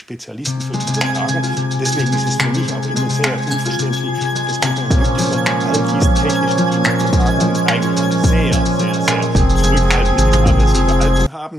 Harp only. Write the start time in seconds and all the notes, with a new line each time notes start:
0.46 C3
0.73 G#3
0.88 C3
1.01 C4
1.29 C3
1.43 F4
1.56 C3
1.85 G#4
1.99 C3
2.12 G#3
2.40 C3
2.54 C4
2.68 C3
2.95 G#3
3.10 C3
3.23 C4
3.51 C3
3.65 F4
3.79 C3
4.07 G#4
4.21 C3
4.35 G#3
4.63 C3
4.76 C4
4.90 A#2
5.18 F3
5.32 A#2
5.46 G#3
5.74 A#2
5.88 A#3
6.02 A#2
6.30 C#4
6.44 A#2
6.58 F3
6.85 A#2
6.99 G#3
7.13 A#2
7.40 F3
7.54 A#2
7.68 G#3
7.97 A#2
8.10 A#3
8.24 A#2
8.52 C#4
8.65 A#2
8.79 F3
9.07 A#2
9.21 G#3
9.35 C3
9.62 G#3
9.77 C3
9.90 C4
10.18 C3
10.32 F4
10.46 C3
10.74 G#4
10.88 C3
11.02 G#3